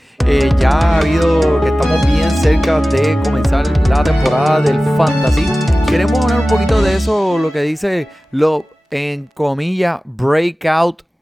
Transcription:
0.20 0.50 C#2 loud
0.20 1.22 E3 loud
0.20 0.39 B3 loud
0.20 3.41 C#4 medium
0.20 3.41 G#4 medium
0.20 3.41 D#5 loud
0.20 kick loud
0.20 closed hi-hat medium
0.40 1.42 G#3 medium
0.40 0.60 C#4 medium
0.40 closed hi-hat medium
0.51 0.60 E2 loud
0.51 kick medium
0.61 0.80 C#2 loud
0.61 1.41 C#4 medium
0.61 0.80 E4 medium
0.61 kick loud
0.61 closed hi-hat medium
0.71 closed hi-hat medium
0.81 1.99 C#2 loud
0.81 1.20 E2 loud
0.81 1.20 D#3 loud
0.81 1.20 G#3 loud
0.81 1.00 D#4 medium
0.81 1.82 D#5 medium
0.81 1.38 D#5 medium
0.81 kick medium
0.81 closed hi-hat loud
1.01 1.39 E4 medium
1.01 2.03 E4 loud
1.01 snare loud
1.01 closed hi-hat medium
1.21 2.23 D#4 medium
1.21 closed hi-hat medium
1.42 2.22 C#4 medium
1.42 1.61 F#4 medium
1.42 closed hi-hat medium
1.62 2.02 G#3 medium
1.62 1.81 G#4 medium
1.82 2.84 E3 loud
1.82 2.02 B3 loud
1.82 2.60 G#5 loud
1.82 closed hi-hat medium
2.02 2.35 C#2 loud
2.02 3.04 G#3 medium
2.02 2.22 C#4 medium
2.02 kick medium
2.02 closed hi-hat medium
2.23 3.03 C#4 medium
2.23 2.42 E4 medium
2.23 closed hi-hat soft
2.30 2.43 E2 loud
2.30 closed hi-hat medium
2.37 closed hi-hat medium
2.43 2.95 C#2 loud
2.43 2.83 D#4 medium
2.43 2.62 D#4 medium
2.43 kick medium
2.43 closed hi-hat loud
2.63 3.41 C#4 medium
2.63 3.44 E4 loud
2.63 snare loud
2.63 closed hi-hat medium
2.84 3.45 D#4 medium
2.84 closed hi-hat medium
2.91 3.21 G#2 loud
2.91 closed hi-hat medium
2.97 closed hi-hat medium
3.04 3.45 C#4 medium
3.04 closed hi-hat medium
3.19 3.43 C#2 loud
3.25 3.45 G#3 medium
3.25 closed hi-hat medium
3.45 3.74 D2 loud
3.45 4.46 D3 loud
3.45 3.64 C#4 loud
3.45 6.66 D4 medium
3.45 6.66 A4 medium
3.45 6.66 F#5 loud
3.45 kick loud
3.45 closed hi-hat medium
3.65 4.66 F#3 medium
3.65 3.84 D4 medium
3.65 closed hi-hat medium
3.75 3.85 D2 loud
3.75 kick medium
3.85 4.05 D2 loud
3.85 4.65 A3 medium
3.85 4.04 F#4 medium
3.85 kick loud
3.85 closed hi-hat medium
3.95 closed hi-hat medium
4.05 4.44 D2 loud
4.05 4.44 A2 loud
4.05 5.23 D3 loud
4.05 4.44 F#3 loud
4.05 4.45 D4 medium
4.05 4.25 E4 medium
4.05 4.63 F#5 medium
4.05 kick loud
4.05 closed hi-hat loud
4.26 4.64 F#4 medium
4.26 5.27 D5 loud
4.26 snare loud
4.26 closed hi-hat medium
4.46 5.47 D4 medium
4.46 closed hi-hat medium
4.66 5.46 A3 medium
4.66 4.85 G#4 medium
4.66 closed hi-hat medium
4.86 5.26 F#3 medium
4.86 5.06 A4 medium
5.07 6.08 D3 loud
5.07 5.26 C#4 loud
5.07 5.84 A5 loud
5.07 closed hi-hat medium
5.27 5.49 C#2 loud
5.27 6.28 F#3 medium
5.27 5.46 D4 medium
5.27 kick medium
5.27 open hi-hat medium
5.37 snare medium
5.47 5.67 D3 loud
5.47 6.27 A3 medium
5.47 5.67 F#4 medium
5.47 closed hi-hat medium
5.54 closed hi-hat medium
5.61 closed hi-hat medium
5.68 6.65 D2 loud
5.68 6.07 D4 medium
5.68 5.87 E4 medium
5.68 kick loud
5.68 closed hi-hat loud
5.88 6.65 D4 medium
5.88 6.69 D5 loud
5.88 snare loud
5.88 closed hi-hat medium
6.08 6.69 D4 medium
6.08 closed hi-hat soft
6.15 closed hi-hat medium
6.22 closed hi-hat medium
6.28 6.69 A3 medium
6.28 6.48 E5 medium
6.28 closed hi-hat medium
6.49 6.69 F#3 medium
6.49 6.68 F#5 medium
6.49 closed hi-hat medium
6.69 6.88 C#2 medium
6.69 7.07 C#2 loud
6.69 6.88 G#2 medium
6.69 6.88 E3 loud
6.69 6.88 E3 medium
6.69 6.88 G#3 medium
6.69 6.88 C#4 medium
6.69 6.88 D#4 medium
6.69 6.88 E4 medium
6.69 6.88 C#5 medium
6.69 6.88 E5 medium
6.69 kick loud
6.69 crash loud

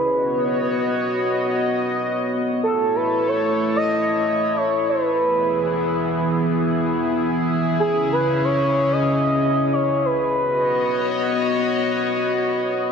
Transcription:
0.00 1.02 B4 loud
0.05 2.61 B3 medium
0.05 2.61 F#4 medium
0.05 2.61 C#5 medium
0.05 2.61 D#5 medium
2.63 5.19 A3 medium
2.63 5.19 E4 medium
2.63 2.97 A4 loud
2.63 5.19 A4 medium
2.63 5.19 C#5 medium
2.96 3.30 B4 loud
3.28 3.76 C#5 loud
3.76 4.58 D#5 loud
4.57 4.91 C#5 loud
4.89 6.18 B4 loud
5.21 7.77 E3 medium
5.21 7.77 B3 medium
5.21 10.34 E4 medium
5.21 10.34 G#4 medium
7.80 10.35 C#3 medium
7.80 10.35 C#4 medium
7.80 8.10 G#4 loud
8.12 8.46 B4 loud
8.44 8.94 C#5 loud
8.92 9.75 D#5 loud
9.73 10.07 C#5 loud
10.05 11.34 B4 loud
10.38 12.91 B3 medium
10.38 12.91 F#4 medium
10.38 12.91 C#5 medium
10.38 12.91 D#5 medium

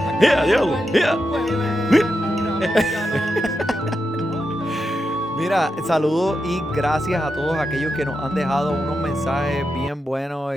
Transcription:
0.00 1.54 A2 medium
0.00 1.54 E3 soft
0.00 1.47 A3 medium
0.00 1.43 B3 soft
0.00 1.47 C#4 medium
0.00 2.84 C#4 soft
0.00 1.47 B4 medium
0.00 0.52 A5 medium
0.51 0.61 B5 medium
0.60 0.69 A5 medium
0.67 0.78 G#5 medium
0.72 1.55 A4 soft
0.76 0.84 A5 medium
1.09 3.03 E4 soft
1.09 1.46 C#6 medium
1.48 3.85 G#2 medium
1.48 3.78 G#3 medium
1.48 3.78 E4 medium
1.48 3.78 B4 medium
1.48 2.66 E6 medium
1.89 3.85 E3 soft
2.27 3.85 G#3 soft
2.64 3.03 A6 medium
3.01 5.64 E4 soft
3.01 3.59 G#6 medium
3.41 6.52 B3 soft
3.60 3.81 F#6 medium
3.79 6.33 A2 soft
3.79 6.26 G3 medium
3.79 6.26 C#4 soft
3.79 6.26 A4 medium
3.79 4.42 E6 medium
4.21 6.33 E3 soft
4.40 4.63 D6 medium
4.60 6.33 C#4 soft
4.60 5.86 C#6 medium
5.43 7.78 G4 soft
5.84 8.45 E4 soft
6.27 8.75 D2 soft
6.27 8.68 E3 soft
6.27 8.67 D4 soft
6.27 8.68 F#4 medium
6.31 6.74 D6 medium
6.69 7.16 A2 soft
6.69 7.15 E6 medium
7.11 8.75 D3 soft
7.11 7.56 F#6 medium
7.54 7.96 G#6 medium
7.91 9.88 A3 soft
7.91 8.16 F#6 medium
8.14 8.71 E6 medium
8.31 8.75 F#3 soft
8.69 9.88 E2 soft
8.69 9.88 F#3 medium
8.69 9.88 E4 medium
8.69 9.88 G#4 medium
8.69 9.12 E6 medium
9.09 9.88 B2 soft
9.09 9.50 C#6 medium
9.48 9.88 E3 soft
9.48 9.88 B5 medium

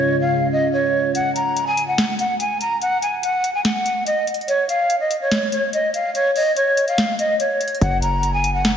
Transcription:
0.00 1.08 C#3 medium
0.00 1.11 C#3 medium
0.00 1.10 F3 medium
0.00 1.11 G#3 medium
0.00 1.12 C#4 medium
0.00 1.11 F4 medium
0.00 1.13 F4 medium
0.00 0.19 C#5 medium
0.00 1.11 C#5 medium
0.21 0.50 F5 medium
0.52 0.71 D#5 medium
0.73 1.12 C#5 medium
1.15 1.34 F#5 medium
1.15 closed hi-hat medium
1.35 1.65 A#5 medium
1.35 closed hi-hat medium
1.57 closed hi-hat medium
1.67 1.86 G#5 medium
1.77 closed hi-hat medium
1.88 2.17 F#5 medium
1.98 snare loud
1.98 closed hi-hat medium
2.19 2.38 F#5 medium
2.19 closed hi-hat medium
2.40 2.59 G#5 medium
2.40 closed hi-hat medium
2.61 2.80 A#5 medium
2.61 closed hi-hat medium
2.81 3.00 F#5 loud
2.81 closed hi-hat medium
3.02 3.21 G#5 medium
3.02 closed hi-hat medium
3.23 3.52 F#5 medium
3.23 closed hi-hat medium
3.44 closed hi-hat medium
3.54 3.64 G#5 medium
3.65 4.04 F#5 medium
3.65 snare loud
3.65 closed hi-hat medium
3.86 closed hi-hat medium
4.06 4.25 D#5 medium
4.06 closed hi-hat medium
4.27 closed hi-hat medium
4.34 closed hi-hat medium
4.41 closed hi-hat soft
4.48 4.67 C#5 medium
4.48 closed hi-hat medium
4.69 4.98 F5 medium
4.69 closed hi-hat medium
4.90 closed hi-hat medium
5.00 5.19 D#5 medium
5.11 closed hi-hat medium
5.21 5.51 C#5 medium
5.31 snare loud
5.31 closed hi-hat medium
5.52 5.71 C#5 medium
5.52 closed hi-hat medium
5.73 5.92 D#5 medium
5.73 closed hi-hat medium
5.94 6.13 F5 medium
5.94 closed hi-hat medium
6.15 6.34 C#5 loud
6.15 closed hi-hat medium
6.36 6.55 D#5 medium
6.36 open hi-hat medium
6.56 6.86 C#5 medium
6.56 closed hi-hat medium
6.77 closed hi-hat medium
6.88 7.17 F5 medium
6.88 closed hi-hat soft
6.98 snare loud
6.98 closed hi-hat medium
7.19 7.38 D#5 medium
7.19 closed hi-hat medium
7.40 7.79 C#5 medium
7.40 closed hi-hat medium
7.61 closed hi-hat medium
7.68 closed hi-hat medium
7.75 closed hi-hat soft
7.81 8.77 F#1 loud
7.81 8.77 F#3 medium
7.81 8.77 F#4 medium
7.81 8.77 A#4 medium
7.81 8.77 C#5 medium
7.81 8.00 F#5 medium
7.81 kick loud
7.81 closed hi-hat medium
8.02 8.32 A#5 medium
8.02 closed hi-hat medium
8.23 closed hi-hat medium
8.34 8.53 G#5 medium
8.44 closed hi-hat medium
8.54 8.77 F#5 medium
8.65 snare loud
8.65 closed hi-hat medium

